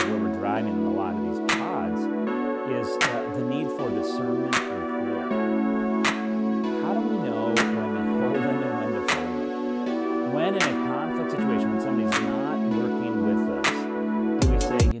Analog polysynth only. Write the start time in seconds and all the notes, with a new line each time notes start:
Already playing: A3 C#4 E4 F#4 C#5
0.56 A3 D4 E4 F#4 B4
2.27 B3 D4 F#4 A4 C#5
3.79 B3 E4 F#4 G4 D5
5.31 A3 C#4 E4 F#4 C#5
6.63 A3 D4 E4 F#4 B4
8.34 B3 D4 F#4 A4 C#5
9.86 B3 E4 F#4 G4 D5
11.38 A3 C#4 E4 F#4 C#5
12.71 A3 D4 E4 F#4 B4
14.42 B3 D4 F#4 A4 C#5
14.70 B3 D4 F#4 A4 C#5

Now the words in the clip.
of where we're driving on a lot of these pods, is uh, the need for discernment and prayer. How do we know when to hold them and when to fold them? When in a conflict situation, when somebody's not working with us, do we say, you